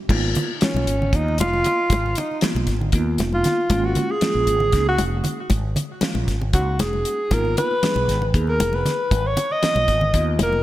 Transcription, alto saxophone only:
0.63 C#4
1.16 D#4
1.40 F4
2.18 D#4
3.34 F4
3.85 F#4
4.11 G#4
4.88 F#4
6.54 F#4
6.81 G#4
7.33 A#4
7.58 B4
8.49 A#4
8.75 B4
9.27 C#5
9.52 D#5
10.43 A#4

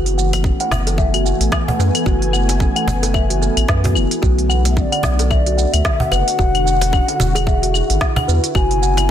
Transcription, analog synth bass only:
Already playing: F#1
0.71 F#1
1.40 A1
1.79 F#2
2.06 F#1
2.87 F#1
3.57 A1
3.69 F#2
3.95 F#1
4.23 B1
5.04 B1
5.74 D2
6.12 F#1
6.39 E1
7.20 E1
7.90 G#1
8.28 E2
8.55 F#1

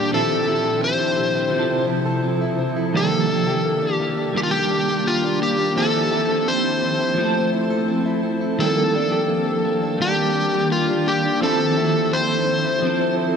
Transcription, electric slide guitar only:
Already playing: G4
0.14 A4
0.84 C5
2.97 A4
3.94 G4
4.37 G4
4.43 F4
4.51 G4
5.07 F4
5.43 G4
5.78 A4
6.48 C5
8.60 A4
10.02 G4
10.72 F4
11.08 G4
11.43 A4
12.13 C5

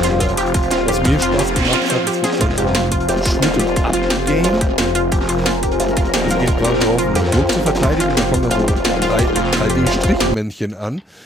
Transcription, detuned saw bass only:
Already playing: F1
0.37 F1
0.71 D#1
1.22 F1
2.41 F1
2.58 F1
3.93 F1
4.78 F1
5.12 F1
5.29 F1
6.64 F1
7.83 F1
8.00 F1
9.36 F1
10.20 F1

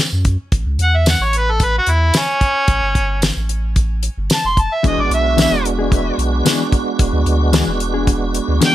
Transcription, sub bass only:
0.13 F#2
0.52 A1
0.66 C#2
0.79 E2
1.20 A1
1.87 E2
2.68 A1
2.83 G1
2.95 G1
3.37 A1
4.17 G1
4.44 F1
4.84 E1
4.98 G#1
5.10 B1
5.51 E1
6.18 B1
6.99 E1
7.13 D2
7.26 D2
7.67 E1
8.48 D2

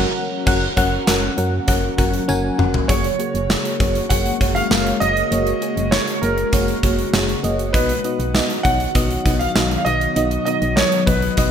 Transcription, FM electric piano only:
Already playing: C#4 F#4 A#4 F#5
0.46 C#4 F#4 A#4 F#5
0.77 C#4 F#4 A#4 F#5
1.07 C#4 F#4 A#4 F#5
1.37 C#4 F#4 A#4 F#5
1.67 C#4 F#4 A#4 F#5
1.98 C#4 F#4 A#4 F#5
2.28 C#4 F#4 A#4 G#5
2.58 C#4 F#4 A#4 F#5
2.89 A#3 F#4 G#4 C#5
3.19 A#3 F#4 G#4 C#5
3.49 A#3 F#4 G#4 C#5
3.80 A#3 F#4 G#4 C#5
4.10 A#3 F#4 G#4 C#5
4.40 A#3 F#4 G#4 C#5
4.71 A#3 F#4 G#4 A#4
5.01 A#3 F#4 G#4 D#5
5.31 A#3 F#4 G#4 C#5
5.61 A#3 F#4 G#4 C#5
5.92 A#3 F#4 G#4 C#5
6.22 A#3 F#4 G#4 C#5
6.52 A#3 F#4 G#4 C#5
6.83 A#3 F#4 G#4 C#5
7.13 A#3 F#4 G#4 C#5
7.43 A#3 F#4 G#4 D#5
7.73 B2 B3 D#4 F#4 D#5
8.04 B3 D#4 F#4 D#5
8.34 B3 D#4 F#4 D#5
8.64 B3 D#4 F#4 C#5
8.95 B3 D#4 F#4 D#5
9.25 B3 D#4 F#4 D#5
9.55 B3 D#4 F#4 D#5
9.86 B3 D#4 F#4 D#5
10.16 B2 B3 D#4 F#4 D#5
10.46 B3 D#4 F#4 D#5
10.77 B3 D#4 F#4 D#5
11.07 B3 D#4 F#4 D#5
11.37 B3 D#4 F#4 D#5

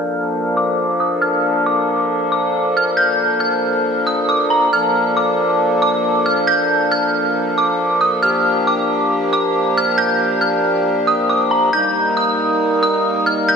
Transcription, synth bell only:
Already playing: F6
0.57 D6
1.00 D#6
1.22 F6
1.66 D6
2.32 D6
2.77 F6
2.97 G6
3.40 F6
4.07 D#6
4.29 D6
4.50 A#5
4.73 F6
5.17 D6
5.82 D6
6.26 F6
6.47 G6
6.92 F6
7.58 D6
8.01 D#6
8.23 F6
8.67 D6
9.33 D6
9.78 F6
9.98 G6
10.41 F6
11.07 D#6
11.29 D6
11.51 A#5
11.73 G6
12.17 D#6
12.83 D#6
13.26 F6
13.49 G6

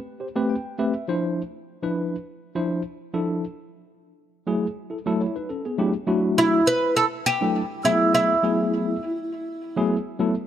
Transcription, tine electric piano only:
0.20 G4 C5
0.35 A3 C4 G4 B4
0.50 G5
0.79 A3 C4 G4 B4 E5
1.08 F3 D4 E4 C5
1.83 F3 D4 E4 B4
2.55 F3 D4 E4 C5
3.13 F3 D4 E4 A4
4.47 F#3 A3 E4 G#4
4.90 E4 A4
5.06 F#3 A3 E4 A4
5.21 E4 C#5
5.36 D#4 B4
5.49 C#4 A4
5.65 B3 G#4
5.78 F#3 A3 D4 E4 G4
6.07 F#3 A3 D4 E4 F#4
7.41 F#3 A3 D4 E4 A4
7.85 F#3 A3 B3 E4 G#4
8.43 F#3 A3 B3 E4 G#4
9.77 F#3 A3 B3 E4 G#4
10.19 F#3 A3 B3 E4 A4

